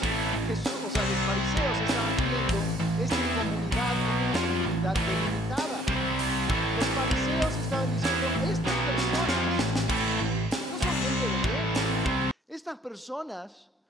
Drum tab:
CC |------x---------|----------------|----------------|----------------|
HH |o---o-------o---|o---o---o---o---|o---o---o---o---|o---o-----------|
SD |----o-------o---|----o-------o---|----o-------o---|----o---o-ooo-oo|
BD |o-----o---o---o-|o-------o-------|o-----o---o---o-|o---------------|

CC |x-----x---------|
HH |----o-------o---|
SD |----o-------o---|
BD |o-----o---o---o-|